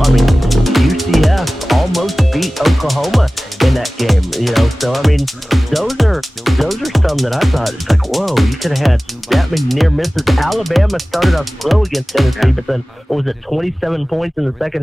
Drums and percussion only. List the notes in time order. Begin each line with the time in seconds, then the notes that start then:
0.04 open hi-hat, ride, maracas
0.18 snare, closed hi-hat, maracas
0.28 kick, ride, maracas
0.42 closed hi-hat, maracas
0.51 open hi-hat, ride, maracas
0.66 snare, closed hi-hat, maracas
0.75 kick, snare, ride, maracas
0.90 closed hi-hat, maracas
0.99 open hi-hat, ride, maracas
1.14 snare, closed hi-hat, maracas
1.23 kick, ride, maracas
1.37 snare, closed hi-hat, maracas
1.47 snare, open hi-hat, ride, maracas
1.61 snare, closed hi-hat, maracas
1.71 kick, snare, ride, maracas
1.86 maracas
1.94 open hi-hat, ride, maracas
2.09 closed hi-hat, ride, maracas
2.18 kick, ride, maracas
2.32 snare, maracas
2.42 open hi-hat, ride, maracas
2.56 snare, closed hi-hat, maracas
2.66 kick, snare, ride, maracas
2.80 closed hi-hat, maracas
2.90 open hi-hat, ride, maracas
3.03 snare, closed hi-hat, maracas
3.14 kick, ride, maracas
3.27 closed hi-hat, maracas
3.37 snare, open hi-hat, ride, maracas
3.52 closed hi-hat, maracas
3.61 kick, snare, open hi-hat, maracas
3.75 closed hi-hat, maracas
3.85 open hi-hat, ride, maracas
3.99 snare, closed hi-hat, maracas
4.09 kick, ride, maracas
4.23 closed hi-hat, maracas
4.33 open hi-hat, ride, maracas
4.46 snare, closed hi-hat, maracas
4.56 kick, snare, ride, maracas
4.71 closed hi-hat, maracas
4.81 open hi-hat, ride, maracas
4.95 snare, closed hi-hat, maracas
5.04 kick, maracas
5.19 closed hi-hat, maracas
5.28 open hi-hat, maracas
5.42 closed hi-hat, maracas
5.52 kick, snare, maracas
5.66 maracas
5.76 open hi-hat, maracas
5.89 closed hi-hat, maracas
6.00 kick, maracas
6.14 maracas
6.23 open hi-hat, maracas
6.37 closed hi-hat, maracas
6.47 kick, snare, maracas
6.61 closed hi-hat, maracas
6.71 open hi-hat, maracas
6.85 closed hi-hat, maracas
6.95 kick, maracas
7.09 closed hi-hat, maracas
7.19 open hi-hat, maracas
7.33 closed hi-hat, maracas
7.42 kick, snare, maracas
7.56 closed hi-hat, maracas
7.66 open hi-hat, maracas
7.80 closed hi-hat, maracas
7.89 kick, maracas
8.04 closed hi-hat, maracas
8.14 open hi-hat, maracas
8.27 closed hi-hat, maracas
8.38 kick, snare, maracas
8.52 closed hi-hat, maracas
8.62 open hi-hat, maracas
8.76 closed hi-hat, maracas
8.85 kick
9.00 closed hi-hat
9.09 open hi-hat
9.23 closed hi-hat
9.33 kick, snare
9.57 open hi-hat
9.71 closed hi-hat
9.81 kick
10.04 open hi-hat
10.19 closed hi-hat
10.28 kick, snare
10.42 closed hi-hat
10.52 open hi-hat
10.66 closed hi-hat
10.76 kick
10.90 closed hi-hat
11.00 open hi-hat
11.14 closed hi-hat
11.23 kick, snare
11.37 closed hi-hat
11.47 open hi-hat
11.61 closed hi-hat
11.71 kick
11.85 closed hi-hat
11.95 open hi-hat
12.09 closed hi-hat
12.18 kick, snare
12.33 closed hi-hat
12.42 kick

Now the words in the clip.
I mean, UCF almost beat Oklahoma. Oklahoma in that game. You know, so I mean, those are those are some that I thought it's like, whoa, you could have had that many near misses. Alabama started off slow against Tennessee, but then was it, 27 points in the second